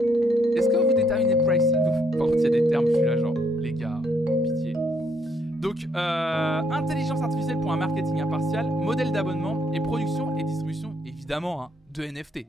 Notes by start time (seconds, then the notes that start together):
Already playing: G#2 C4
0.01 A#3 A#4
0.08 A#4
0.15 A#4
0.22 G#3 A#4
0.30 A#4
0.37 A#3 A#4
0.44 A#4
0.52 A#4
0.59 G#3 C5
0.67 C5
0.75 A#3 C5
0.82 C5
0.89 C5
0.96 G#2 C5
1.03 C5
1.11 C5
1.16 A#3 C5
1.25 C5
1.32 D#3 C5
1.40 C5
1.46 C5
1.52 A#3 C5
1.60 C5
1.74 D#3 D#5
1.93 A#3
2.13 D#4 A#4
2.19 A#4
2.26 A#4
2.33 A#3 A#4
2.39 A#4
2.46 A#4
2.52 D#3 A#4
2.60 A#4
2.66 A#4
2.73 A#3 A#4
2.80 A#4
2.87 A#4
2.94 D#3 C5
3.16 A#3
3.36 G#2 G#4
3.59 D#3
3.81 A#3
4.04 D#3 A#4
4.27 A#3 C5
4.50 D#3
4.75 D#4 D#5
5.00 A#3
5.26 D#3
5.53 A#3
5.79 D#3
6.06 A#3
6.32 G#2 D#3 C4 D#4 G#4 C5 G#5
6.38 G#2 C4 D#4 G#4 C5 G#5
6.42 D#3 G#5
6.46 G#2 C4 D#4 G#4 C5 G#5
6.52 D#3 G#4 C5
6.56 C4 D#4 G#5
6.60 G#2 D#3 G#4 C5 G#5
6.65 C4 D#4
6.69 G#2 D#3 C4 G#4 C5 G#5
6.74 D#4 G#4 G#5
6.78 G#2 D#3 C4 D#4 C5
6.83 G#4 C5 G#5
6.88 G#2 D#3 C4 D#4 G#4 G#5
6.93 D#3 C5 G#5
6.98 G#2 C4 D#4 G#4 C5
7.02 G#5
7.06 G#2 D#3 C4 D#4 G#4 C5 G#5
7.14 D#3 C4 D#4 G#4 C5 G#5
7.20 G#2 C4 D#4 G#4 C5 G#5
7.25 G#2 D#3 G#4 G#5
7.31 D#3 C4 D#4 C5 G#5
7.38 G#2 C4 D#4 G#4 C5 G#5
7.43 D#3 G#4 C5
7.47 G#2 C4 D#4 G#5
7.52 D#3 C4 G#4 C5 G#5
7.58 G#2 D#3 D#4 G#4 C5
7.62 C4 G#5
7.67 G#2 D#3 D#4 G#4 C5 G#5
7.72 C4 D#4 G#4 G#5
7.76 G#2 D#3 C5
7.81 C4 D#4 G#4 C5 G#5
7.86 G#2 D#3 C4 G#5
7.91 D#3 D#4 G#4 C5
7.96 G#2 C4 G#4 C5 G#5
8.00 D#3 D#4 G#5
8.06 G#2 C4 D#4 G#4 C5 G#5
8.11 D#3 C4 G#4 G#5
8.16 G#2 D#4 C5
8.20 D#3 C4 G#4 C5 G#5
8.26 G#2 D#3 C4 D#4 G#4 G#5
8.31 D#4 C5
8.37 G#2 D#3 C4 G#4 C5 G#5
8.42 G#2 D#4 G#4 G#5
8.47 D#3 C4 C5
8.51 C4 D#4 G#4 G#5
8.55 G#2 D#3 C5 G#5
8.60 C4 D#4 G#4 C5
8.64 G#2 D#3 D#4 G#5
8.70 D#3 C4 G#4 C5 G#5
8.76 G#2 C4 D#4 G#4 C5 G#5
8.82 G#2 D#3 D#4 G#4 G#5
8.87 D#3 C4 C5
8.92 G#2 C4 D#4 G#4 C5 G#5
8.99 D#3 D#4 G#4 C5 G#5
9.04 G#2 D#3 C4 G#5
9.09 C4 D#4 G#4 C5 G#5
9.13 G#2 D#3 G#4 C5
9.19 G#2 C4 D#4 G#5
9.24 D#3 C4 D#4 G#4 C5 G#5
9.31 G#2 D#3 D#4 G#4 C5 G#5
9.36 C4
9.40 G#2 D#3 D#4 G#4 C5 G#5
9.44 C4 G#4 G#5
9.48 C4 D#4 C5
9.53 G#2 D#3 G#4 C5 G#5
9.59 D#3 C4 D#4 C5 G#5
9.63 G#2 G#4
9.68 D#3 C4 D#4 G#4 C5 G#5
9.74 G#2 C4 D#4 G#4 C5 G#5
9.80 D#3 G#5
9.84 G#2 C4 D#4 G#4 C5 G#5
9.88 D#3 C5
9.93 G#2 C4 D#4 G#4 G#5
9.97 D#3 G#4 C5
10.01 G#2 C4 D#4 G#5
10.06 D#3 C4 G#4 C5 G#5
10.10 D#4 C5
10.15 G#2 D#3 C4 D#4 G#4 G#5
10.19 D#3 C5 G#5
10.24 G#2 C4 D#4 G#4 C5
10.29 D#3 G#4 G#5
10.34 G#2 C4 D#4 C5 G#5
10.39 D#3 G#4